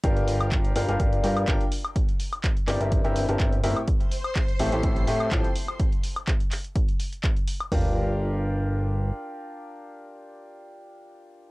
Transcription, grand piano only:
X:1
M:4/4
L:1/16
Q:"Swing 16ths" 1/4=125
K:Gdor
V:1 name="Grand piano"
[G,DFGBf]6 [G,DFGBf] [G,DFGBf] [G,DGB]2 [G,DFGBf]2 [DFGBg] z3 | z6 [G,CEGBd] [G,CEGBe]2 [G,CEGBe]2 [G,CEGBa] [G,CEGBe] z [A,,CEGBe] z | z6 [A,,CEGAe] [A,,CEGAe] [A,,CEGAe]2 [A,,CEGAe]2 [F,CEGAg] z3 | z16 |
[DFGBf]16- | [DFGBf]16 |]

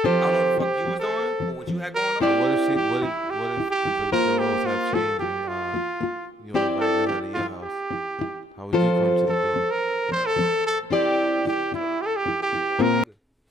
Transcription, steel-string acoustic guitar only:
X:1
M:4/4
L:1/8
Q:1/4=110
K:Cmix
V:1 name="Steel-string acoustic guitar"
[F,CFAc]2 [F,C] [F,C] z [F,C] [F,C] z | [CEGd]2 C [CE] z [CE] [CE] [B,FBc]- | [B,FBc]2 [B,F] [B,F] z [B,F] [B,F] z | [CEGd]2 C [CE] z [CE] [CE] z |
[F,CFAc]2 [F,C] [F,C] z [F,C] [F,C] z | [CEGd]2 [CE] [CE] z [CE] [CE] [B,,B,CFB] |]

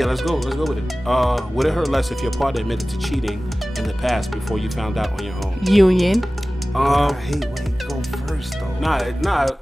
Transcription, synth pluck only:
X:1
M:4/4
L:1/16
Q:"Swing 16ths" 1/4=126
K:D
V:1 name="Synth pluck"
z B2 z4 e4 z4 z | z12 z2 d d | z8 z2 B2 z3 B- | B4- B z8 z d d |
z B2 z4 e4 z4 z |]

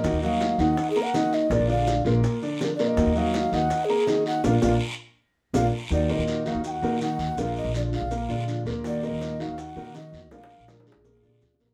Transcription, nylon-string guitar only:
X:1
M:4/4
L:1/8
Q:1/4=164
K:Ebm
V:1 name="Nylon-string guitar"
[E,B,EG] [B,EG]2 [B,EG] z2 [E,B,EG]2 | [F,A,=DF] [A,DF]2 [A,DF] z2 [F,A,DF]2 | [E,B,EG] [B,EG]2 [B,EG] z2 [E,B,EG]2 | [B,=DF] [B,DF] z4 [B,DF] z |
[E,B,EG]2 [E,B,EG] [B,EG] z [B,EG] [E,B,EG]2 | [F,A,=DF]2 [F,A,DF] [A,DF] z [A,DF] [F,A,DF]2 | [E,B,EG]2 [E,B,EG] [B,EG] z [B,EG] [E,B,EG]2 | [F,A,=DF]2 [F,A,DF] [A,DF] z [A,DF] [F,A,DF]2 |]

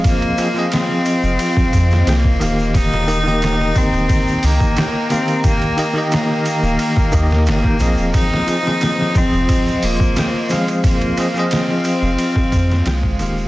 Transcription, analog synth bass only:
X:1
M:4/4
L:1/16
Q:1/4=89
K:Fm
V:1 name="Analog synth bass" clef=bass
z6 z F,,, z2 F,,2 C,,2 E,,,2- | E,,,6 z E,,, z2 D,, z4 z | z6 z E,,, z2 E,,2 G,,, z B,,, E,,, | z6 z F,,, z2 E,,, z4 z |
z6 z F,,, z2 F,,2 C,,2 E,,,2 |]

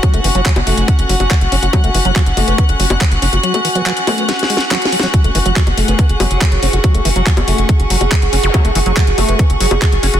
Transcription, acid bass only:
X:1
M:4/4
L:1/16
Q:1/4=141
K:F#m
V:1 name="Acid bass" clef=bass
F, A, E, F, F, z A,2 F, z F, z F, z C F | F, A, E, F, F, z A,2 F, z F, z F, z C F | F, A, E, F, F, z A,2 F, z G, z F, z F, F, | F, A, E, F, F, z A,2 F, z F, z F, z C F |
F, A, E, F, F, z A,2 F, z F, z F, z C F | F, A, E, F, F, z A,2 F, z F, z F, z C F |]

